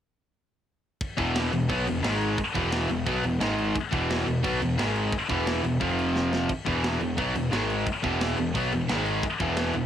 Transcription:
1.01 kick loud
1.01 crash medium
1.17 1.50 E1 medium
1.17 1.51 E2 medium
1.17 1.51 B2 medium
1.17 1.52 E3 medium
1.17 kick loud
1.17 crash medium
1.35 snare loud
1.35 crash medium
1.52 1.68 E1 medium
1.52 1.66 E2 medium
1.52 1.66 B2 medium
1.52 crash medium
1.69 1.85 B1 medium
1.69 1.85 B2 medium
1.69 1.86 F#3 medium
1.69 1.86 B3 loud
1.69 kick loud
1.69 crash medium
1.87 2.03 E1 medium
1.87 2.02 E2 medium
1.87 2.03 B2 medium
1.87 crash medium
2.02 2.35 G#1 medium
2.02 2.37 G#2 medium
2.02 2.37 D#3 medium
2.02 2.37 G#3 medium
2.02 snare loud
2.02 crash medium
2.21 crash medium
2.38 kick loud
2.38 crash medium
2.55 2.87 E1 loud
2.55 2.88 E2 medium
2.55 2.89 B2 loud
2.55 2.89 E3 medium
2.55 kick loud
2.55 crash medium
2.72 snare loud
2.72 crash medium
2.89 3.05 E1 medium
2.89 3.03 E2 medium
2.89 3.04 B2 medium
2.89 crash medium
3.06 3.22 B1 medium
3.06 3.22 B2 loud
3.06 3.23 F#3 loud
3.06 3.23 B3 medium
3.06 kick loud
3.06 crash medium
3.23 3.39 E1 medium
3.23 3.37 E2 medium
3.23 3.38 B2 medium
3.23 crash medium
3.40 3.72 G#1 medium
3.40 3.74 G#2 medium
3.40 3.75 D#3 medium
3.40 3.75 G#3 medium
3.40 snare loud
3.40 crash medium
3.58 crash medium
3.75 kick loud
3.75 crash medium
3.92 4.24 E1 medium
3.92 4.25 E2 loud
3.92 4.25 B2 loud
3.92 4.26 E3 loud
3.92 kick loud
3.92 crash medium
4.10 snare loud
4.10 crash medium
4.26 4.42 E1 medium
4.26 4.40 E2 medium
4.26 4.40 B2 medium
4.26 crash medium
4.43 4.60 B1 medium
4.43 4.60 B2 loud
4.43 4.60 F#3 loud
4.43 4.61 B3 loud
4.43 kick loud
4.43 crash medium
4.61 4.77 E1 medium
4.61 4.78 E2 medium
4.61 4.75 B2 medium
4.61 crash medium
4.78 5.10 G#1 medium
4.78 5.11 G#2 medium
4.78 5.12 D#3 loud
4.78 5.12 G#3 loud
4.78 snare loud
4.78 crash medium
4.96 crash medium
5.12 kick loud
5.12 crash medium
5.29 5.61 E1 medium
5.29 5.62 E2 medium
5.29 5.62 B2 medium
5.29 5.63 E3 loud
5.29 kick loud
5.29 crash medium
5.47 snare loud
5.47 crash medium
5.63 5.80 E1 medium
5.63 5.77 E2 medium
5.63 5.77 B2 medium
5.63 crash medium
5.80 6.45 F1 medium
5.80 6.48 F2 medium
5.80 6.49 C3 loud
5.80 6.49 F3 loud
5.80 kick medium
5.80 crash medium
5.99 crash medium
6.16 snare medium
6.33 snare medium
6.49 kick loud
6.49 crash medium
6.65 6.98 E1 medium
6.65 6.99 E2 medium
6.65 6.99 B2 medium
6.65 7.00 E3 loud
6.65 kick medium
6.65 crash medium
6.84 snare loud
6.84 crash medium
7.00 7.16 E1 medium
7.00 7.14 E2 medium
7.00 7.14 B2 medium
7.00 crash medium
7.17 7.34 B1 medium
7.17 7.34 B2 loud
7.17 7.34 F#3 loud
7.17 7.34 B3 loud
7.17 kick loud
7.17 crash medium
7.35 7.50 E1 medium
7.35 7.48 E2 medium
7.35 7.49 B2 medium
7.35 crash medium
7.51 7.83 G#1 medium
7.51 7.85 G#2 medium
7.51 7.86 D#3 loud
7.51 7.86 G#3 loud
7.51 snare loud
7.51 crash medium
7.70 crash medium
7.86 kick loud
7.86 crash medium
8.03 8.35 E1 medium
8.03 8.37 E2 medium
8.03 8.37 B2 medium
8.03 8.38 E3 loud
8.03 kick medium
8.03 crash medium
8.21 snare loud
8.21 crash medium
8.38 8.54 E1 medium
8.38 8.51 E2 medium
8.38 8.52 B2 medium
8.38 crash medium
8.55 8.71 B1 loud
8.55 8.72 B2 medium
8.55 8.72 F#3 loud
8.55 8.72 B3 loud
8.55 kick loud
8.55 crash medium
8.72 8.88 E1 medium
8.72 8.86 E2 medium
8.72 8.87 B2 medium
8.72 crash medium
8.89 9.21 G#1 medium
8.89 9.23 G#2 medium
8.89 9.23 D#3 loud
8.89 9.24 G#3 loud
8.89 snare loud
8.89 crash medium
9.06 crash medium
9.23 kick loud
9.23 crash medium
9.40 9.72 E1 medium
9.40 9.74 E2 medium
9.40 9.75 B2 loud
9.40 9.75 E3 loud
9.40 kick loud
9.40 crash medium
9.57 snare loud
9.57 crash medium
9.73 9.86 E1 loud
9.73 9.86 E2 medium
9.73 9.86 B2 medium
9.73 crash medium

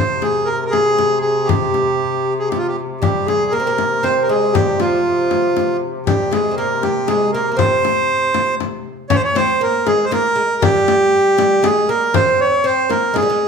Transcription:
0.00 3.02 C3 medium
0.00 0.23 C5 medium
0.22 0.49 G#4 medium
0.22 frame drum medium
0.45 0.64 A#4 medium
0.66 0.73 A#4 medium
0.71 1.19 G#4 medium
0.71 frame drum medium
0.99 frame drum medium
1.20 1.48 G#4 medium
1.45 2.34 G4 medium
1.49 frame drum medium
1.74 frame drum soft
2.39 2.49 G#4 medium
2.49 2.58 G4 medium
2.49 frame drum medium
2.58 2.67 F4 medium
2.67 2.76 G4 medium
3.00 6.07 C3 medium
3.00 3.52 G3 medium
3.00 3.27 G4 medium
3.00 frame drum medium
3.26 3.53 G#4 medium
3.26 frame drum medium
3.51 3.60 A#3 medium
3.51 4.04 A#4 medium
3.60 3.67 C4 medium
3.67 4.05 A#3 medium
3.78 frame drum medium
4.03 4.29 C4 medium
4.03 4.23 C5 medium
4.03 frame drum medium
4.22 4.29 A#4 medium
4.29 4.54 G#3 medium
4.29 4.55 G#4 medium
4.53 4.81 G3 medium
4.53 4.80 G4 medium
4.53 frame drum medium
4.80 5.77 F3 medium
4.80 5.77 F4 medium
4.80 frame drum medium
5.31 frame drum medium
5.57 frame drum medium
6.06 9.16 C3 medium
6.06 6.31 G3 medium
6.06 6.32 G4 medium
6.06 frame drum medium
6.31 6.50 G#3 medium
6.31 6.55 G#4 medium
6.31 frame drum medium
6.51 6.58 C4 soft
6.57 7.05 A#3 medium
6.57 6.83 A#4 medium
6.82 7.08 G4 medium
6.82 frame drum medium
7.07 7.34 G#3 medium
7.07 7.31 G#4 medium
7.07 frame drum medium
7.33 7.50 A#3 medium
7.33 7.56 A#4 medium
7.52 7.58 A#3 medium
7.57 8.55 C4 medium
7.57 8.55 C5 medium
7.57 frame drum medium
7.85 frame drum medium
8.34 frame drum medium
8.60 frame drum medium
9.10 9.35 C#4 medium
9.10 9.16 C#5 loud
9.10 frame drum medium
9.15 9.22 C5 medium
9.24 9.37 C#5 loud
9.35 9.62 C4 medium
9.35 9.62 C5 loud
9.35 frame drum medium
9.61 9.87 A#3 medium
9.61 9.88 A#4 medium
9.87 10.11 G#3 medium
9.87 10.05 G#4 medium
9.87 frame drum medium
10.04 10.11 C5 medium
10.11 10.35 A#3 medium
10.11 10.64 A#4 loud
10.11 frame drum medium
10.36 10.62 G#3 medium
10.62 11.37 G3 medium
10.62 11.66 G4 loud
10.62 frame drum medium
10.88 frame drum medium
11.38 11.62 G3 medium
11.38 frame drum medium
11.62 11.89 G#3 medium
11.62 11.90 G#4 medium
11.62 frame drum medium
11.89 12.15 A#3 medium
11.89 12.15 A#4 medium
12.14 12.63 C4 medium
12.14 12.40 C5 loud
12.14 frame drum medium
12.41 12.66 C#5 medium
12.64 12.90 C4 medium
12.64 12.91 C5 medium
12.89 13.13 A#3 medium
12.89 13.16 A#4 medium
12.89 frame drum medium
13.14 13.21 G#3 medium
13.14 13.47 G#4 medium
13.14 frame drum medium
13.22 13.29 G3 medium
13.30 13.47 G#3 medium

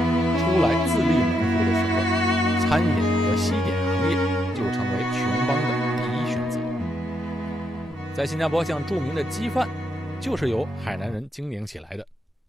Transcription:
0.00 1.35 E2 medium
0.00 0.36 B3 medium
0.00 1.41 E4 loud
0.34 0.87 C#4 medium
0.34 2.44 E4 medium
0.85 1.41 B3 medium
1.39 4.56 F#2 medium
1.39 1.90 A#3 medium
1.39 2.99 F#4 loud
1.91 3.54 A#3 medium
2.44 3.53 D#4 medium
3.00 3.53 G#4 loud
3.51 4.56 C#4 medium
3.51 4.57 C#4 medium
3.51 4.61 A#4 loud
4.57 6.82 B2 medium
4.57 5.68 B3 medium
4.57 6.81 D#4 medium
4.57 6.25 F#4 loud
5.66 6.81 A#3 medium
6.24 6.79 D#4 medium
6.80 7.96 E2 medium
6.80 7.96 G#3 medium
6.80 7.97 B3 medium
6.80 7.96 E4 medium
7.97 11.15 F#2 soft
7.97 10.40 D#3 medium
7.97 10.38 B3 soft
7.97 10.93 F#4 medium
10.37 11.15 C#3 soft
10.37 11.15 A#3 soft

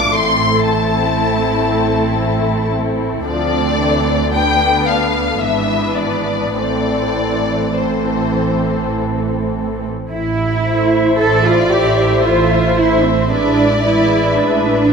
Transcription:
0.00 0.15 B1 soft
0.00 0.14 B2 soft
0.00 0.12 A3 medium
0.00 0.12 D4 medium
0.00 0.12 F4 soft
0.00 0.12 A4 medium
0.00 0.14 D6 medium
0.14 3.22 A1 medium
0.14 3.22 A2 soft
0.14 3.22 A3 soft
0.14 3.25 C4 medium
0.14 3.27 E4 medium
0.14 3.22 A4 medium
0.14 0.65 C6 medium
0.65 2.69 A5 medium
3.26 5.36 D2 medium
3.26 5.37 D2 soft
3.26 3.75 F3 soft
3.26 4.28 C4 soft
3.26 4.28 D4 soft
3.26 4.28 A4 soft
3.26 4.28 D5 medium
3.78 4.30 E3 soft
4.31 5.40 D3 soft
4.31 5.39 B3 soft
4.31 5.39 D4 medium
4.31 5.41 B4 soft
4.31 4.86 G5 medium
4.86 5.41 F5 medium
5.40 6.56 G#1 soft
5.40 6.56 G#2 soft
5.40 6.55 E3 soft
5.40 6.54 B3 soft
5.40 6.55 D4 soft
5.40 6.55 B4 soft
5.40 5.97 E5 medium
5.97 6.55 D5 medium
6.56 9.87 A1 soft
6.56 9.86 A2 soft
6.56 7.74 E3 soft
6.56 7.75 C4 soft
6.56 7.76 C4 soft
6.56 7.76 A4 soft
6.56 7.74 D5 medium
7.76 9.86 E3 soft
7.76 9.86 C4 soft
7.76 9.87 C4 soft
7.76 9.87 A4 soft
7.76 8.95 C5 soft
10.11 11.08 A1 medium
10.11 11.16 E4 medium
10.66 11.70 A3 medium
10.66 11.70 E4 medium
10.66 11.70 C5 medium
10.66 11.71 E5 medium
11.20 12.13 A1 medium
11.20 11.46 A4 medium
11.20 12.22 D5 medium
11.46 11.73 F4 medium
11.72 12.76 A3 medium
11.72 12.76 E4 medium
11.72 12.25 G4 medium
11.72 12.76 C5 medium
11.72 12.76 E5 medium
12.25 13.19 A1 medium
12.25 12.77 F4 medium
12.25 13.31 C5 medium
12.78 13.30 A3 medium
12.78 13.05 E4 medium
12.78 13.30 E4 medium
12.78 13.30 C5 medium
12.78 13.30 E5 soft
13.04 13.31 C4 medium
13.30 14.26 A1 medium
13.30 13.83 G#3 medium
13.30 13.85 D4 medium
13.30 13.83 E4 soft
13.30 13.83 B4 medium
13.30 14.36 D5 medium
13.30 13.83 E5 soft
13.84 14.89 G#3 medium
13.84 14.88 E4 soft
13.84 14.37 E4 medium
13.84 14.88 B4 soft
13.84 14.88 E5 medium
14.38 14.92 A1 medium
14.38 14.92 D4 medium
14.38 14.92 B4 medium

